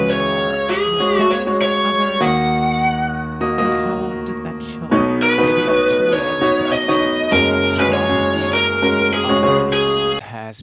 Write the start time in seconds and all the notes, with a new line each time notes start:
Already playing: C#2 C#3 G#3 F#4 B4 C#5
0.10 C#5
0.70 G#4
1.00 G#3 F#4 C#5
1.18 F#4
1.30 C#5
1.47 G#3 F#4 C#5
1.62 C#5
2.20 D#2 D#3 A#3 F#4 D#5 F#5
3.41 A#3 F#4 D#5
3.58 A#3 F4 D#5
3.65 F#4
4.91 B1 B2 B3 D#4 F#4 C#5
5.23 B4
5.38 B3 D#4 F#4 B4
5.68 B3 D#4 F#4 C#5
5.74 D#5
6.13 C#5
6.41 B3 D#4 F#4 C#5
6.72 D#5
6.88 B3 D#4 F#4 C#5
7.32 F#1 F#2 G#3 C#4 F#4 A#4
7.79 G#3 C#4 F#4 G#4 B4
7.93 C#5
8.09 G#3 C#4 F#4 G#4
8.53 A#4
8.82 G#3 C#4 F#4 A#4
9.13 G#4
9.29 G#3 C#4 F#4 C#5
9.43 C#2 C#3 G#3 C#4 F#4 C#5
9.73 G#4